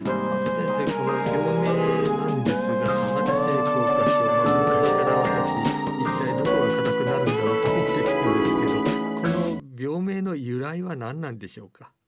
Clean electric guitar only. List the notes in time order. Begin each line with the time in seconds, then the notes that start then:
0.06 A#3 D#4 G4 C5
0.28 muted clean electric guitar stroke
0.47 muted clean electric guitar stroke
0.68 A#3 D#4 G4 C5
0.85 muted clean electric guitar stroke
1.07 A#3 D#4 G4 C5
1.25 muted clean electric guitar stroke
1.48 muted clean electric guitar stroke
1.66 A#3 D#4 G4 C5
2.06 muted clean electric guitar stroke
2.28 muted clean electric guitar stroke
2.47 muted clean electric guitar stroke
2.69 muted clean electric guitar stroke
2.88 A#3 D#4 G4 C5
3.09 muted clean electric guitar stroke
3.27 A3 D4 F#4 C#5
3.48 muted clean electric guitar stroke
3.67 muted clean electric guitar stroke
3.88 A3 D4 F#4 C#5
4.06 muted clean electric guitar stroke
4.28 A3 D4 F#4 C#5
4.45 muted clean electric guitar stroke
4.67 muted clean electric guitar stroke
5.07 muted clean electric guitar stroke
5.25 G#3 D4 G4 C5
5.46 muted clean electric guitar stroke
5.65 muted clean electric guitar stroke
5.87 muted clean electric guitar stroke
6.05 G#3 D4 G4 C5
6.28 G#3 D4 G4 C5
6.46 A3 E4 F#4 C#5
6.68 muted clean electric guitar stroke
6.86 muted clean electric guitar stroke
7.07 A3 E4 F#4 C#5
7.26 muted clean electric guitar stroke
7.47 A3 E4 F#4 C#5
7.66 muted clean electric guitar stroke
7.87 muted clean electric guitar stroke
8.05 A3 E4 F#4 C#5
8.45 muted clean electric guitar stroke
8.67 muted clean electric guitar stroke
8.84 muted clean electric guitar stroke
9.06 muted clean electric guitar stroke
9.23 A3 E4 F#4 C#5
9.46 muted clean electric guitar stroke